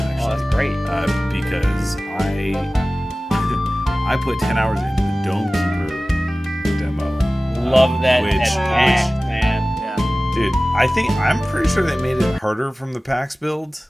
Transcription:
Already playing: C2 C3 E3 G3 C4 E4 C5 E5
0.31 G3 C4 E4 C5 D5, ride
0.52 G1 G3 D4 A4 B4, kick, ride
0.86 D4 A4 B4, ride
1.07 B1 G3 D4 A4 A#4 B4, snare, ride
1.42 D4 G4 A4 B4, ride
1.63 A1 G3 D4 F4 A4 B4, kick, ride
1.98 G4, muted fingered electric bass stroke, ride
2.19 G1 G3 D4 A4 B4, snare, ride
2.54 D4 A4 B4 C5 E5 G5, ride
2.74 F1 F3 A3 C4 F4 C5 E5 F#5 A5, kick, ride
3.09 C4 F4 C5, muted fingered electric bass stroke, ride
3.31 A1 F3 A3 C4 F4 C5 G5 B5 D6, snare, ride
3.65 C4 F4 C5, ride
3.86 B1 A3 C4 F4 C5 F5 A5 C6, kick, ride
4.22 ride
4.42 C2 F3 A3 C4 F4 C5 E5 F#5 A5, snare, ride
4.76 C4 F4 C5 G5, ride
4.97 G2 G3 D4 G4 B4, kick, ride
5.32 D4 G4 B4, ride
5.51 F2 G3 D4 G4 B4 D#5 F5, snare, ride
5.72 G4
5.87 D4 G4 B4 D#5, muted fingered electric bass stroke, ride
6.08 E2 G3 D4 G4 B4 D#5, kick, ride
6.28 G4
6.44 G4, ride
6.65 D2 G3 D4 G4 B4, snare, ride
6.99 D4 G4 B4 D5, ride
7.20 C2 C3 E3 G3 C4 E4 C5 E5, kick, ride
7.55 G3 C4 E4 C5, ride
7.75 E2 C3 E3 G3 C4 E4 C5 A5, snare, ride
8.10 G3 C4 E4 C5, ride
8.31 D2 G3 C4 E4 C5 G5, kick, ride
8.65 ride
8.87 C2 C3 E3 G3 C4 E4 C5 E5, snare, ride
9.21 G3 C4 E4 C5 G5, ride
9.42 A1 A2 E3 A3 C4 E4 B4 E5 F#5 A5, kick, ride
9.76 A3 C4 E4 B4, muted fingered electric bass stroke, ride
9.97 B1 A2 E3 A3 C4 E4 B4 C6, snare, ride
10.32 A3 C4 E4 B4, ride
10.53 E1 A3 C4 E4 B4 B5, kick, ride
10.88 ride
11.08 G1 A2 E3 A3 C4 E4 B4 A5, snare, ride
11.43 A3 C4 E4 B4 D5, ride
11.64 F1 F3 A3 C4 F4 C5, kick, ride
11.99 C4 F4 C5, ride
12.20 A1 F3 A3 C4 F4 A4 C5 E5, snare, ride

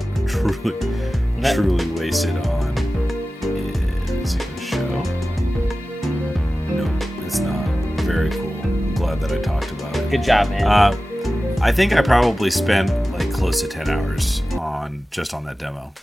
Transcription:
Already playing: G1 D3 G3 A#3 F4
0.01 closed hi-hat, high bongo
0.15 A#3 F4 G4, kick, closed hi-hat
0.34 G1 A#4, kick
0.49 cross-stick, closed hi-hat
0.66 A#4
0.81 A1 A#3 F4 G4, closed hi-hat, low bongo
0.99 C5
1.14 A#1, kick, closed hi-hat
1.46 A#3 D4 G4 C5, closed hi-hat
1.64 A#1, kick
1.79 cross-stick, snare, closed hi-hat
1.96 closed hi-hat, high bongo
2.11 F2 A#3 D4 A4 D5, closed hi-hat, high bongo, low bongo
2.29 F5, high bongo
2.44 A#1 D5, kick, closed hi-hat
2.61 closed hi-hat, high bongo
2.76 A#3 D4 G4, kick, cross-stick, snare, closed hi-hat
2.94 A#1 A#4, kick
3.09 A#4, cross-stick, closed hi-hat
3.41 G1 A#3 D4 G4 A#4, closed hi-hat, low bongo
3.75 F1 C3 F3, kick, closed hi-hat
4.06 A#3 C4 F4 C5, closed hi-hat
4.24 F1, kick
4.40 cross-stick, snare, closed hi-hat
4.57 closed hi-hat, high bongo
4.72 C2 A#3 C4 F4 D5, cross-stick, snare, closed hi-hat, high bongo, low bongo
4.90 F5, high bongo
5.05 F1 C5, closed hi-hat
5.22 closed hi-hat, high bongo
5.37 A#3 C4 F4, kick, closed hi-hat
5.55 F1 A#4, kick
5.70 cross-stick, closed hi-hat
5.88 A#4
6.02 D2 A#3 C4 F4, closed hi-hat, low bongo
6.20 C5
6.36 D#2 D#3 G3, kick
6.67 G3 D#4 F4 C5
6.85 D#2, kick
7.01 cross-stick, snare
7.18 high bongo
7.33 A#1 G3 D#4 F4 D5, high bongo, low bongo
7.51 D#5, high bongo
7.66 D#2 C5, kick
7.83 high bongo
7.98 G3 D#4 G4, kick, cross-stick, snare
8.16 D#2 A#4, kick
8.31 A#4, cross-stick, snare
8.63 F1 G3 D#4 F4 A#4, kick, low bongo
8.96 G1 D3 A#3, kick, closed hi-hat
9.28 A#3 F4 G4 C5, closed hi-hat
9.46 G1, kick
9.62 cross-stick, snare, closed hi-hat
9.79 closed hi-hat, high bongo
9.93 D2 A#3 F4 G4 D5, cross-stick, snare, closed hi-hat, high bongo, low bongo
10.11 F5, high bongo
10.27 G1 D5, closed hi-hat
10.44 closed hi-hat, high bongo
10.59 A#3 F4 G4, kick, closed hi-hat
10.76 G1 A#4, kick
10.92 cross-stick, closed hi-hat
11.09 A#4
11.24 A1 A#3 F4 G4, closed hi-hat, low bongo
11.42 C5
11.57 A#1 A#3, kick, closed hi-hat
11.89 A#3 D4 G4 C5, closed hi-hat
12.07 A#1, kick
12.22 cross-stick, snare, closed hi-hat
12.40 closed hi-hat, high bongo
12.54 F2 A#3 D4 G4 D5, closed hi-hat, high bongo, low bongo
12.72 F5, high bongo
12.87 A#1 D5, kick, closed hi-hat
13.05 closed hi-hat, high bongo
13.20 A#3 D4 G4, kick, cross-stick, snare, closed hi-hat
13.38 A#1 A#4, kick
13.53 A#4, cross-stick, closed hi-hat
13.85 G1 A#3 D4 G4 A#4, closed hi-hat, low bongo
14.18 F1 C3 F3 F4, kick, closed hi-hat
14.50 A#3 C4 F4 C5, closed hi-hat

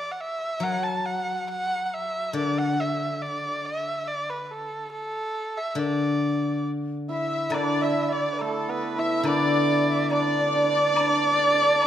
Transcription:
Already playing: D5
0.11 F#5
0.20 E5
0.60 F#3 F#5
0.83 A5
1.06 F#5
1.50 F#5
1.86 F#5
1.94 E5
2.33 D3 D5
2.58 F#5
2.80 E5
3.22 D5
3.65 E5
4.07 D5
4.30 B4
4.44 B4
4.51 A4
4.92 A4
5.57 E5
5.70 E5
5.75 D3 D5
7.08 E4 E5
7.43 E5
7.50 D3 D5, high woodblock
7.54 D4
7.81 E4 E5
8.09 D5
8.33 B4
8.38 A3 A4, high woodblock
8.68 B3 B4
8.95 E4 E5
8.99 E5
9.20 D3 E4
9.25 D4 D5, high woodblock
9.89 E5
10.10 D4 D5, high woodblock
10.20 D4
10.27 D4
10.33 D4
10.40 D4
10.47 D4
10.56 D4
10.64 D4
10.71 D4
10.78 D4
10.86 D4
10.93 D4, high woodblock
11.01 D4
11.10 D4
11.15 D4
11.24 D4
11.31 D4
11.38 D4
11.47 D4
11.54 D4
11.62 D4
11.67 D4
11.75 D4
11.82 high woodblock

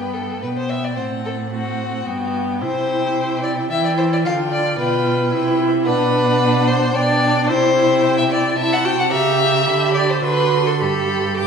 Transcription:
Already playing: G2 B3 G5
0.01 B4
0.14 A4
0.42 B2 B3 B4 G5
0.57 C5
0.70 E5
0.84 D5
0.97 A2 C4 C5 F#5
1.25 A4
1.51 C4 F#4 F#5
2.06 G2 B3 G5
2.61 C3 E4 C5 G5
3.43 D5
3.70 E3 E4 E5 G5
3.85 D5
3.98 C5
4.13 D5
4.24 D3 F4 F5 G5
4.52 D5
4.79 B2 F4 B4 G5
5.33 C3 E4 G5
5.86 B2 D4 B4 F#5
6.67 C5
6.95 B2 D4 D5 G5
7.48 C3 E4 C5 G5
8.18 E5
8.31 D5
8.58 C3 E4 E5 A5
8.73 F#5
8.85 F#4 G5
8.99 F#5
9.11 C#3 G4 E5 A#5
9.66 D3 G4 B5
9.94 D5
10.10 C5
10.23 D3 F#4 B4 C6
10.67 A4
10.80 G2 G4 A4 B5
11.37 G4 D6

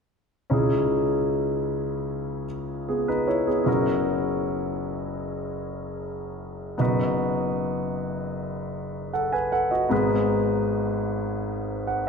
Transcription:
0.50 C#2 C#3 C#4 D#4 E4 G#4
2.89 B3 G#4
3.08 D#4 B4
3.28 E4 C#5
3.47 B3 G#4
3.64 F#1 F#2 C#4 E4 F#4
3.68 A#4
6.78 F#1 F#2 B3 D#4 F#4 B4
9.14 A4 F#5
9.33 B4 G#5
9.52 A4 F#5
9.71 F#4 D#5
9.89 G#1 G#2 B3 D#4 G#4 B4
11.87 F#5

